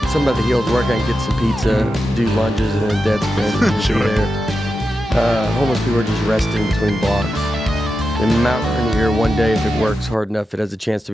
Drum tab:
HH |oooooooo|oooooooo|oooooooo|oooooooo|
SD |--o---o-|--o---o-|--o---o-|--o---o-|
BD |o---oo--|o---oo--|o---oo--|o---oo--|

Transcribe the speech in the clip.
Some of the hills work can get some pizza, do lunges, and then a dead sprint, and you'll Sure. be there. Uh, homeless people are just resting between blocks. Then Mount Rainier, one day, if it works hard enough, it has a chance to